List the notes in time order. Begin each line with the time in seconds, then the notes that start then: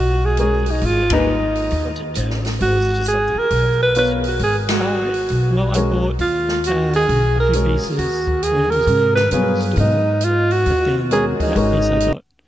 Already playing: B1 F#4
0.25 G#4
0.37 G#3 C#4 F#4 G#4 A#4, closed hi-hat
0.66 open hi-hat
0.71 D#4
0.81 G#1, open hi-hat
0.86 F4
1.10 A#3 D#4 G#4 B4, kick, ride
1.55 open hi-hat
1.71 D#2, open hi-hat
2.15 A1, closed hi-hat
2.30 snare
2.45 snare, open hi-hat
2.60 G#1 F#4, open hi-hat
3.06 G#4, closed hi-hat
3.35 A#4, muted upright bass stroke
3.50 B1, open hi-hat
3.83 B4
3.95 B3 F4 A#4 B4 C#5, closed hi-hat
4.24 F#4, open hi-hat
4.39 G#1, open hi-hat
4.44 G#4
4.69 F#4, snare, ride
5.14 open hi-hat
5.29 B1, open hi-hat
5.74 G#3 C#4 F#4 A#4, closed hi-hat
6.19 D#2 F4, open hi-hat
6.49 snare
6.64 F#4, closed hi-hat
6.93 G#4, open hi-hat
7.09 B1, open hi-hat
7.40 A#4
7.53 G#3 C#4 F#4 A#4, closed hi-hat
7.83 open hi-hat
7.98 D#2 F#4, open hi-hat
8.27 kick
8.43 G#4, closed hi-hat
8.71 A#4, open hi-hat
8.87 G#2, open hi-hat
9.15 B4, snare
9.31 G2 F#3 B3 F4 G#4 B4, closed hi-hat
9.60 open hi-hat
9.76 G#2 D#4, open hi-hat
10.21 F4, closed hi-hat
10.51 F#4, open hi-hat
10.66 D#2, open hi-hat
11.11 G#3 C#4 F#4 G#4 A#4, closed hi-hat
11.40 D#4, muted upright bass stroke, kick, open hi-hat
11.56 G#1 G#3 C#4 F#4 A#4, open hi-hat
12.00 closed hi-hat